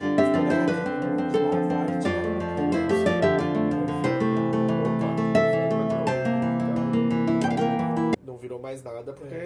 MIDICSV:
0, 0, Header, 1, 2, 480
1, 0, Start_track
1, 0, Tempo, 679502
1, 13, Time_signature, 3, 2, 24, 8
1, 1933, Tempo, 653595
1, 3853, Tempo, 721154
1, 4333, Tempo, 683371
1, 5790, End_track
2, 0, Start_track
2, 0, Title_t, "Nylon-string guitar"
2, 0, Program_c, 0, 24
2, 0, Note_on_c, 0, 50, 56
2, 0, Note_on_c, 0, 74, 76
2, 5, Note_on_c, 0, 65, 59
2, 121, Note_off_c, 0, 65, 0
2, 124, Note_off_c, 0, 74, 0
2, 127, Note_on_c, 0, 60, 46
2, 127, Note_on_c, 0, 76, 68
2, 133, Note_on_c, 0, 67, 54
2, 238, Note_on_c, 0, 74, 65
2, 243, Note_off_c, 0, 67, 0
2, 245, Note_on_c, 0, 53, 41
2, 246, Note_on_c, 0, 65, 57
2, 251, Note_off_c, 0, 76, 0
2, 349, Note_off_c, 0, 60, 0
2, 351, Note_off_c, 0, 74, 0
2, 354, Note_on_c, 0, 72, 75
2, 358, Note_on_c, 0, 60, 50
2, 362, Note_off_c, 0, 65, 0
2, 363, Note_on_c, 0, 64, 54
2, 474, Note_off_c, 0, 53, 0
2, 474, Note_off_c, 0, 72, 0
2, 477, Note_on_c, 0, 71, 76
2, 479, Note_off_c, 0, 60, 0
2, 479, Note_off_c, 0, 64, 0
2, 482, Note_on_c, 0, 53, 44
2, 485, Note_on_c, 0, 62, 55
2, 603, Note_off_c, 0, 53, 0
2, 606, Note_on_c, 0, 60, 49
2, 720, Note_on_c, 0, 53, 44
2, 827, Note_off_c, 0, 60, 0
2, 836, Note_on_c, 0, 60, 48
2, 925, Note_off_c, 0, 62, 0
2, 931, Note_off_c, 0, 71, 0
2, 945, Note_on_c, 0, 69, 74
2, 947, Note_off_c, 0, 60, 0
2, 956, Note_on_c, 0, 60, 58
2, 1066, Note_off_c, 0, 53, 0
2, 1074, Note_on_c, 0, 53, 47
2, 1192, Note_off_c, 0, 60, 0
2, 1200, Note_on_c, 0, 60, 44
2, 1319, Note_off_c, 0, 53, 0
2, 1327, Note_on_c, 0, 53, 49
2, 1424, Note_off_c, 0, 50, 0
2, 1432, Note_off_c, 0, 69, 0
2, 1448, Note_off_c, 0, 53, 0
2, 1448, Note_on_c, 0, 74, 75
2, 1451, Note_on_c, 0, 41, 58
2, 1455, Note_on_c, 0, 65, 64
2, 1456, Note_off_c, 0, 60, 0
2, 1580, Note_on_c, 0, 57, 50
2, 1697, Note_on_c, 0, 53, 50
2, 1817, Note_on_c, 0, 50, 50
2, 1902, Note_off_c, 0, 65, 0
2, 1908, Note_off_c, 0, 74, 0
2, 1922, Note_on_c, 0, 72, 76
2, 1923, Note_off_c, 0, 53, 0
2, 1929, Note_off_c, 0, 50, 0
2, 1932, Note_on_c, 0, 53, 52
2, 1936, Note_on_c, 0, 64, 65
2, 2040, Note_off_c, 0, 57, 0
2, 2046, Note_off_c, 0, 72, 0
2, 2047, Note_off_c, 0, 64, 0
2, 2048, Note_on_c, 0, 57, 52
2, 2049, Note_on_c, 0, 76, 79
2, 2056, Note_on_c, 0, 67, 60
2, 2165, Note_off_c, 0, 53, 0
2, 2167, Note_off_c, 0, 67, 0
2, 2167, Note_off_c, 0, 76, 0
2, 2170, Note_on_c, 0, 74, 81
2, 2174, Note_on_c, 0, 53, 50
2, 2178, Note_on_c, 0, 65, 62
2, 2287, Note_off_c, 0, 74, 0
2, 2288, Note_off_c, 0, 57, 0
2, 2288, Note_off_c, 0, 65, 0
2, 2290, Note_on_c, 0, 76, 79
2, 2291, Note_on_c, 0, 50, 51
2, 2299, Note_on_c, 0, 67, 63
2, 2407, Note_off_c, 0, 76, 0
2, 2408, Note_off_c, 0, 67, 0
2, 2410, Note_on_c, 0, 74, 76
2, 2423, Note_on_c, 0, 65, 62
2, 2525, Note_off_c, 0, 53, 0
2, 2528, Note_on_c, 0, 57, 52
2, 2638, Note_off_c, 0, 65, 0
2, 2638, Note_off_c, 0, 74, 0
2, 2646, Note_off_c, 0, 57, 0
2, 2649, Note_on_c, 0, 53, 49
2, 2763, Note_off_c, 0, 50, 0
2, 2772, Note_on_c, 0, 50, 53
2, 2855, Note_off_c, 0, 41, 0
2, 2888, Note_off_c, 0, 53, 0
2, 2888, Note_on_c, 0, 72, 84
2, 2890, Note_off_c, 0, 50, 0
2, 2892, Note_on_c, 0, 48, 66
2, 2895, Note_on_c, 0, 64, 62
2, 3010, Note_on_c, 0, 57, 53
2, 3129, Note_on_c, 0, 52, 51
2, 3239, Note_off_c, 0, 57, 0
2, 3248, Note_on_c, 0, 57, 56
2, 3355, Note_off_c, 0, 52, 0
2, 3364, Note_on_c, 0, 52, 54
2, 3475, Note_off_c, 0, 57, 0
2, 3484, Note_on_c, 0, 57, 53
2, 3593, Note_off_c, 0, 52, 0
2, 3602, Note_on_c, 0, 52, 53
2, 3715, Note_off_c, 0, 57, 0
2, 3724, Note_on_c, 0, 57, 53
2, 3824, Note_off_c, 0, 72, 0
2, 3827, Note_off_c, 0, 64, 0
2, 3851, Note_on_c, 0, 76, 91
2, 3862, Note_on_c, 0, 69, 59
2, 3964, Note_off_c, 0, 52, 0
2, 3972, Note_on_c, 0, 52, 57
2, 4081, Note_off_c, 0, 57, 0
2, 4089, Note_on_c, 0, 57, 48
2, 4212, Note_off_c, 0, 52, 0
2, 4220, Note_on_c, 0, 52, 55
2, 4308, Note_off_c, 0, 48, 0
2, 4311, Note_off_c, 0, 69, 0
2, 4313, Note_off_c, 0, 76, 0
2, 4330, Note_on_c, 0, 81, 103
2, 4332, Note_off_c, 0, 57, 0
2, 4334, Note_on_c, 0, 48, 61
2, 4336, Note_off_c, 0, 52, 0
2, 4340, Note_on_c, 0, 72, 75
2, 4458, Note_on_c, 0, 58, 56
2, 4579, Note_on_c, 0, 52, 52
2, 4701, Note_on_c, 0, 64, 58
2, 4809, Note_off_c, 0, 52, 0
2, 4817, Note_on_c, 0, 52, 47
2, 4929, Note_off_c, 0, 58, 0
2, 4935, Note_off_c, 0, 64, 0
2, 4937, Note_on_c, 0, 58, 52
2, 5050, Note_off_c, 0, 52, 0
2, 5059, Note_on_c, 0, 52, 51
2, 5175, Note_off_c, 0, 81, 0
2, 5178, Note_on_c, 0, 64, 57
2, 5264, Note_off_c, 0, 72, 0
2, 5289, Note_off_c, 0, 64, 0
2, 5292, Note_on_c, 0, 79, 70
2, 5336, Note_off_c, 0, 79, 0
2, 5339, Note_on_c, 0, 77, 58
2, 5384, Note_off_c, 0, 77, 0
2, 5387, Note_on_c, 0, 79, 76
2, 5394, Note_off_c, 0, 58, 0
2, 5396, Note_on_c, 0, 70, 59
2, 5414, Note_on_c, 0, 58, 55
2, 5531, Note_off_c, 0, 52, 0
2, 5537, Note_off_c, 0, 48, 0
2, 5540, Note_on_c, 0, 52, 48
2, 5663, Note_on_c, 0, 64, 53
2, 5751, Note_off_c, 0, 70, 0
2, 5758, Note_off_c, 0, 79, 0
2, 5774, Note_off_c, 0, 58, 0
2, 5776, Note_off_c, 0, 52, 0
2, 5778, Note_off_c, 0, 64, 0
2, 5790, End_track
0, 0, End_of_file